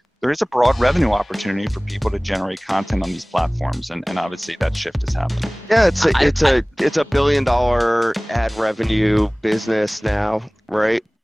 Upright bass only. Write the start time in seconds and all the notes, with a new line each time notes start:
0.65 F1
1.67 G#1
2.02 F1
3.38 A#1
4.61 G#1
4.95 muted upright bass stroke
5.08 A#1
5.76 F#1
6.11 F1
7.12 G#1
7.47 F1
8.84 A#1
10.07 G#1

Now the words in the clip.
there is a broad revenue opportunity for people to generate content on these platforms, and, and obviously that shift is happening. Yeah, it's a I- it's a it's a billion dollar ad revenue business now, right?